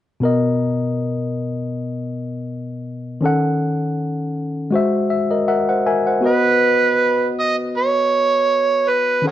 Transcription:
0.20 B2 B3 A#4
0.25 D#5
3.21 D#3 C#4 A4
3.26 F#5
4.71 G#3 F#4 C5
4.76 E5
5.10 E5
5.31 A#4 D#5
5.48 A#4 E5 F#5
5.69 C5 F#5
5.87 A#4 E5 G#5
6.07 C5 F#5
6.21 B3 F#4 B4
6.26 B4 D#5
7.39 D#5
7.77 C#5
8.90 B4
9.22 D#3 C#4 A4
9.27 G#4 A#4 C#5 F#5

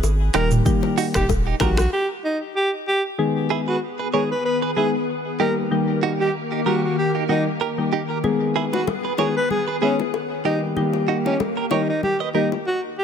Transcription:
0.03 G#1, high bongo, shaker
0.34 D#1 D#3 G3 A#3 D#4 G4 A#4, finger snap, cross-stick, shaker
0.51 mid tom, shaker
0.65 D#3 G3 A#3 G4, kick, low conga, shaker
0.83 low bongo
0.98 D#4 F#4, open hi-hat, shaker
1.14 D#1 D#4 G4, finger snap, kick, cross-stick, shaker
1.29 kick, high bongo, low conga, shaker
1.47 D#4 G4
1.60 A#1 D#3 G3 A#3 F#4 G4 A#4, finger snap, kick, cross-stick, low bongo, shaker
1.77 F#4, finger snap, cross-stick, high bongo, shaker
1.93 G4
2.24 D#4
2.56 G4
2.87 G4
3.18 D#3 G#3 B3 G#4 B4
3.50 E4 G#4
3.68 F#4 G#4 B4
3.99 G#4 B4
4.13 D#3 G#3 B3 G#4 A#4 C#5
4.31 B4
4.45 B4
4.62 G#4 B4
4.76 D#3 G#3 B3 E4 G#4
5.39 D#3 G3 A#3 D#4 G4 A#4
5.71 D#3 G3 A#3 G4
6.03 D#4 F#4
6.20 D#4 G4
6.52 D#4 G4
6.66 D#3 G3 A#3 F#4 G4 A#4
6.84 F#4
6.98 G4
7.15 D#4 G4
7.29 D#3 G3 A#3 D#4 F#4 G4
7.61 G4 A#4
7.78 D#3 G3 A#3 G4
7.93 D#4 G4
8.10 G4 A#4
8.24 D#3 G#3 B3 G#4 B4, low conga
8.56 E4 G#4
8.73 F#4 G#4 B4, low bongo
8.87 high bongo, low conga
9.05 G#4 B4
9.18 D#3 G#3 B3 G#4 A#4 C#5, low bongo
9.37 B4
9.50 G#4, low conga
9.68 G#4 B4
9.82 D#3 G#3 B3 C#4 E4 G#4
10.00 low bongo
10.14 high bongo
10.45 D#3 G3 A#3 D#4 G4 A#4
10.76 D#3 G3 A#3 G4, low conga
10.93 low bongo
11.08 D#4 F#4
11.26 C#4 D#4 G4, low bongo
11.40 high bongo, low conga
11.57 G4 A#4
11.71 D#3 G3 A#3 D#4 G4 A#4 C#5, low bongo
11.89 D#4
12.03 G4, low conga
12.20 B4 D#5
12.34 D#3 G3 A#3 D#4 G4 A#4
12.52 low bongo
12.67 F#4
12.98 G4

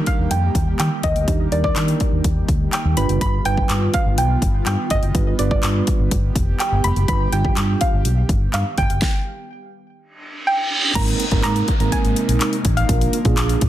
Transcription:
Already playing: D#3 G3 A#3 D4 D#4 G4 A#4
0.06 F5, kick, closed hi-hat
0.19 D#2
0.31 F2 G5, closed hi-hat
0.55 D#2, kick, closed hi-hat
0.79 D#3 G5, clap, closed hi-hat
1.03 D#2 D#5, kick, closed hi-hat
1.16 D2, closed hi-hat
1.28 D#2 G3 D4 D#4 G4, kick, closed hi-hat
1.52 D#2 G3 D4 D#4 A#4 D5, closed hi-hat
1.64 D5, kick
1.76 D#3, clap, closed hi-hat
1.88 closed hi-hat
2.00 kick, closed hi-hat
2.12 D#2
2.24 D#2, kick, closed hi-hat
2.48 D2, kick, closed hi-hat
2.73 G5, clap, closed hi-hat
2.85 D#2
2.97 G1 G3 B3 D4 F4 B4 B5, closed hi-hat
3.09 F#1, closed hi-hat
3.21 G1 B5, kick, closed hi-hat
3.45 G1 G3 D4 F4 B4 G5, closed hi-hat
3.57 kick
3.69 G2, clap, closed hi-hat
3.94 F5, kick, closed hi-hat
4.06 G1
4.18 B1 G5, closed hi-hat
4.42 G1, kick, closed hi-hat
4.66 G2 G5, clap, closed hi-hat
4.90 G1 D#5, kick, closed hi-hat
5.03 F#1, closed hi-hat
5.15 G1 G3 D4 F4 B4, kick, closed hi-hat
5.39 G1 G3 D4 F4 B4 D5, closed hi-hat
5.51 D5, kick
5.63 G2, clap, closed hi-hat
5.87 G4, kick, closed hi-hat
5.99 G1
6.11 G1, kick, closed hi-hat
6.35 F1, kick, closed hi-hat
6.60 G5, clap, closed hi-hat
6.72 G1
6.84 F1 B5, closed hi-hat
6.96 F#1, closed hi-hat
7.08 G3 D4 F4 B4 B5, kick, closed hi-hat
7.32 G1 G3 D4 F4 G4 G5, closed hi-hat
7.45 kick
7.57 G2, clap, closed hi-hat
7.81 F5, kick, closed hi-hat
7.93 G1
8.05 B1, closed hi-hat
8.29 G1, kick, closed hi-hat
8.53 G2 F5, clap, closed hi-hat
8.78 G1 G5, kick, closed hi-hat
8.90 F#1, closed hi-hat
9.02 kick, snare
9.99 reverse cymbal
10.47 G5
10.95 G#1 C3 G#3 A#3 C4 D#4 A#4 A#5, kick, closed hi-hat, crash, downlifter
11.08 closed hi-hat
11.20 closed hi-hat
11.31 G#1 G#3 A#3 C4 D#4 A#4, kick, closed hi-hat
11.44 G#2 A#5, clap, closed hi-hat
11.56 closed hi-hat
11.68 kick, closed hi-hat
11.80 G#1 G#3 A#3 C4 D#4 A#4, closed hi-hat
11.92 G#5, kick, closed hi-hat
12.04 G#1, closed hi-hat
12.16 closed hi-hat
12.29 A#1, closed hi-hat
12.40 clap, closed hi-hat
12.53 closed hi-hat
12.65 A1, kick, closed hi-hat
12.77 F5, closed hi-hat
12.89 A#1 D3 F3 D4 F4 A#4, kick, closed hi-hat
13.01 closed hi-hat
13.13 closed hi-hat
13.25 A#2 D4 F4 G#4, kick, closed hi-hat
13.37 A#1, clap, closed hi-hat
13.49 closed hi-hat
13.61 A#1, kick, closed hi-hat

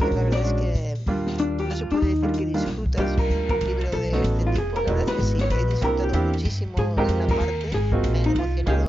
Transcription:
0.00 G#3 C#4 D4 F#4 A#4, open hi-hat
0.11 A#1, kick, open hi-hat
0.32 D5, snare, ride
0.43 G#3 C#4 D4 F#4
0.75 A#2, closed hi-hat
0.95 open hi-hat
1.06 D#2 G3 A#3 D4 F4, kick, open hi-hat
1.27 snare
1.38 D4, closed hi-hat
1.58 G4, open hi-hat
1.70 F4, closed hi-hat
1.90 D#4, muted upright bass stroke, open hi-hat
2.02 D#2, kick, open hi-hat
2.22 G3 A#3 D4 F4
2.34 closed hi-hat
2.54 G3 A#3 D4 F4, open hi-hat
2.66 B1, snare, open hi-hat
2.86 kick
2.97 C2 G3 A#3 D4 D#4 F4 G4, kick, ride
3.17 A#4, kick, crash
3.29 D2, hi-hat pedal
3.49 A#4, kick, ride
3.61 C2, kick, hi-hat pedal, ride
3.81 ride
3.92 B1 A4, kick, ride
4.12 A3 B3 C#4 D#4 F#4, snare
4.24 A1, kick, hi-hat pedal, ride
4.47 F4
4.55 F1 G#4, kick, hi-hat pedal, ride
4.76 A#4, ride
4.87 E1 G#3 B3 D#4 E4 F#4, kick, ride
5.07 B4, snare, ride
5.19 G#1, hi-hat pedal
5.39 C#5, snare, ride
5.50 A#1 B4, kick, hi-hat pedal, ride
5.71 ride
5.81 C2 A#3 C4 D4 E4 G4 A#4, kick, ride
6.04 G4
6.13 E2 A#3 C4 D4 E4 G4, kick, hi-hat pedal, ride
6.33 ride
6.45 G2, kick, ride
6.65 muted upright bass stroke
6.77 G#2 G#4, kick, ride
6.97 G#3 C4 D#4 F4 G4 A#4, kick
7.08 F2, kick, hi-hat pedal, ride
7.28 A#4, kick, crash
7.40 D#2, hi-hat pedal
7.61 ride
7.72 G#1 G#4, kick, snare, ride
7.92 A#3 C4 D#4 F4 F#4, kick
8.03 A#1, kick, hi-hat pedal, ride
8.24 D#4, ride
8.35 C2 F4, kick, ride
8.66 C#2 A#3 C#4 D#4 F4 G4 G#4, kick, ride

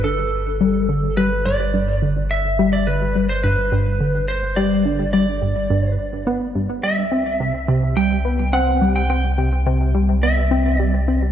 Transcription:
Already playing: G1
0.04 D3 A4
0.61 G3
0.89 D3
1.17 G3 B4
1.46 G2 D5
1.74 G2
2.02 D3
2.31 E5
2.59 G3
2.73 D5
2.87 D3 B4
3.16 G3
3.29 C5
3.43 G2 B4
3.72 G2
4.00 D3
4.28 C5
4.56 G3 D5
4.85 D3
5.13 G3 D5
5.42 G2
5.70 G2
6.27 B3
6.55 G2
6.83 C2 G3 E5
7.12 C4
7.40 C3
7.68 C3
7.97 G3 G5
8.25 B3
8.53 C4 F#5
8.81 G3
8.96 G5
9.10 C4 G5
9.38 C3
9.66 C3
9.95 G3
10.23 B3 E5
10.51 C4
10.80 G3 D5
11.08 C4

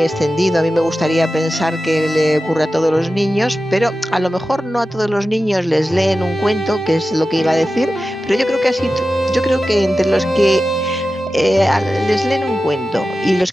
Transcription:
Already playing: C3 G3 C4 E4
0.08 A2 A4
0.58 E3
0.76 C5
1.01 C4 E5
1.49 E4 E5
1.53 F5
1.61 E5
1.99 C4
2.43 E4 A4
2.83 A4
2.90 G4
2.95 C3
3.43 G3
3.92 E4
4.40 G3
4.89 C3
5.40 E4
5.79 A4
5.87 G2 G4
6.86 A4
7.35 G3 A3 B3 G4
7.63 A4
7.67 G4
7.96 F4
8.02 G4
8.33 B4
8.78 F2 C5
9.63 E5
9.73 D5
10.18 F3 A3 C4 C5
11.56 G2 G4
12.47 A4
12.94 G3 A3 D4 G4

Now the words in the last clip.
extendido, a mí me gustaría pensar que le ocurre a todos los niños, pero a lo mejor no a todos los niños les leen un cuento, que es lo que iba a decir, pero yo creo que así, yo creo que entre los que eh, les leen un cuento y los